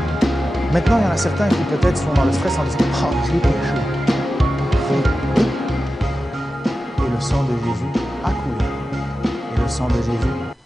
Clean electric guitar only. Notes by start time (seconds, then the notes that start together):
Already playing: C#3 F3 G#3 C4
0.22 C#3 F3 G#3 C4
0.54 C#3 F3 G#3 C4
0.71 F3 G#3 C4
0.85 F#2 C#3 F3 A#3 C#4
1.18 C#3 F3 A#3 C#4
1.35 F3 A#3 C#4
1.50 F#2 C#3 F3 A#3 C#4
1.82 C#3 F3 A#3 C#4
2.32 F3 A#3 C#4
2.47 C#3 F3 A#3 C#4
2.79 F#2 C#3 F3 A#3 C#4
3.11 C#3 F3 A#3 C#4
3.29 F3 A#3 C#4
3.44 C#3 F3 G#3 C4
3.75 C#3 F3 G#3 C4
3.93 F3 G#3 C4
4.07 C#3 F3 G#3 C4
4.39 C#3 F3 G#3 C4
4.89 F3 G#3 C4
5.04 C#3 F3 G#3 C4
5.36 C#3 F3 G#3 C4
5.68 C#3 F3 G#3 C4
5.86 F3 G#3 C4
5.99 C#3 F3 A#3 F4 G#4
6.32 F3 A#3 F4 G#4
6.65 C#3 F3 A#3 F4 G#4
6.83 A#3 F4 G#4
6.98 F3 A#3 F4 G#4
7.15 A#3 F4 G#4
7.48 A#3 F4 G#4
7.63 F3 A#3 F4 G#4
7.81 A#3 F4 G#4
7.95 C#3 F3 A#3 F4 G#4
8.27 F3 A#3 F4 G#4
8.59 C#3 F3 A#3 F4 G#4
8.91 F3 A#3 F4 G#4
9.24 C#3 F3 A#3 F4 G#4
9.42 A#3 F4 G#4
9.57 F3 A#3 F4 G#4
9.75 A#3 F4 G#4
10.07 A#3 F4 G#4
10.22 F3 A#3 F4 G#4
10.40 A#3 F4 G#4